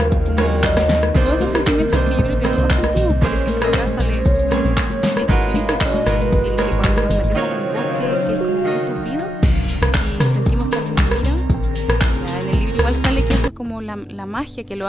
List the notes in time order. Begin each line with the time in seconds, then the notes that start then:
Already playing: D#2 C#3 D#3 F#3 A#3 D#4 F4 F#4 A#4 C#5 F5
0.00 cross-stick, high conga, shaker
0.12 kick, shaker
0.25 shaker
0.37 D#3 A#3 F4 F#4 C#5, cross-stick, high conga, shaker
0.51 shaker
0.63 D#5, kick, clap, shaker
0.76 cross-stick, snare, high conga, shaker
0.89 snare, low conga, shaker
1.03 cross-stick, high conga, shaker
1.14 C2 A#2 C3 D#3 A#3 C4 D4 D#4 C5, kick, low conga, shaker
1.29 shaker
1.40 G4, open hi-hat, high conga, shaker
1.55 cross-stick, shaker
1.67 A#4, kick, clap, shaker
1.80 high conga, shaker
1.92 C2 C3 A#3 D4 D#4 C5, cross-stick, open hi-hat, shaker
2.06 high conga, shaker
2.18 A#1, kick, shaker
2.32 shaker
2.44 C3 A#3 C4 D#4 C5, cross-stick, open hi-hat, high conga, shaker
2.58 C2, shaker
2.70 C2 D#5, kick, clap, shaker
2.83 cross-stick, high conga, shaker
2.96 A#1, open hi-hat, low conga, shaker
3.09 C2, high conga, shaker
3.21 A#1 A#2 G#3 A#3 C#4 G#4 C5 C#5, kick, low conga, shaker
3.35 shaker
3.47 A#4, open hi-hat, high conga, shaker
3.61 A#2 A#3 C#4 G#4 D#5, cross-stick, shaker
3.74 C5, kick, clap, shaker
3.87 high conga, shaker
4.00 A#1, open hi-hat, shaker
4.13 high conga, shaker
4.25 C2 C#5, kick, shaker
4.39 shaker
4.51 A#2 A#3 C4 G#4 C#5, cross-stick, open hi-hat, high conga, shaker
4.58 C#4
4.65 A#1, shaker
4.77 C#5, kick, clap, shaker
4.90 high conga, shaker
5.03 snare, open hi-hat, low conga, shaker
5.16 cross-stick, high conga, shaker
5.28 G#1 B2 G#3 D#4 F#4 A#4 B4 F#5, kick, swell, low conga, shaker
5.42 shaker
5.54 F5, open hi-hat, high conga, shaker
5.69 cross-stick, shaker
5.75 F5
5.81 D#5, kick, clap, shaker
5.94 high conga, shaker
6.06 G#1 G#3 D#4 F#4 A#4 B4, cross-stick, open hi-hat, shaker
6.20 B4, high conga, shaker
6.32 G1, kick, shaker
6.46 shaker
6.57 G#3 D#4 F#4 A#4 C#5, cross-stick, open hi-hat, high conga, shaker
6.72 G#1, shaker
6.84 G#1 D#5, kick, clap, shaker
6.97 cross-stick, high conga, shaker
7.10 G1, open hi-hat, low conga, shaker
7.23 G#1, high conga, shaker
7.35 C#3 D#3 F#3 D#4 F4 F#4 C#5 F5
7.74 D#3 D#4 F4 F#4 C#5
8.40 F#4
8.64 D#3 D#4 F#4 D#5 F5
9.43 C2 D#3 C4 D4 A#4, kick, crash, impact, shaker
9.56 shaker
9.68 open hi-hat, shaker
9.82 C2, cross-stick, shaker
9.94 kick, clap, shaker
10.08 shaker
10.20 C3, cross-stick, open hi-hat, shaker
10.34 shaker
10.46 kick, shaker
10.60 shaker
10.72 cross-stick, open hi-hat, shaker
10.86 shaker
10.98 C2, kick, clap, shaker
11.11 cross-stick, shaker
11.23 C2, open hi-hat, shaker
11.37 shaker
11.50 A#1 C#3 C4 G#4, kick, shaker
11.63 shaker
11.75 open hi-hat, shaker
11.89 A#1, cross-stick, shaker
12.01 kick, clap, shaker
12.14 shaker
12.28 open hi-hat, shaker
12.41 shaker
12.53 kick, shaker
12.67 shaker
12.79 C#2, cross-stick, open hi-hat, shaker
12.92 shaker
13.05 kick, clap, shaker
13.18 A#1, shaker
13.30 A#1, snare, open hi-hat, shaker
13.44 cross-stick, shaker